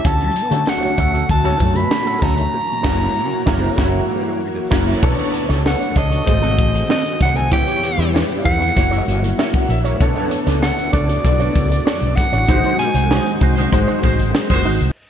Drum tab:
CC |----------------|--x-----------x-|x---------------|----------------|
HH |xxxx-xxxxxxx-xxx|----------------|-xxx-xxxxxxx-xxx|xxxx-xxxxxxx-xxx|
SD |----o-------o-o-|--o---o-o-----o-|---oo-------o-o-|---oo-------o---|
BD |o-----o-o-o---o-|--o---o-o-----o-|o-----o-o-o---o-|o-----o-o----o--|

CC |----------------|----------------|
HH |xxxx-xxxxxxx-xxx|xxxx-xxxxxxx-xox|
SD |---oo-------o-o-|----o-------o---|
BD |o-----o-o-o---o-|o-----o-o-o--o--|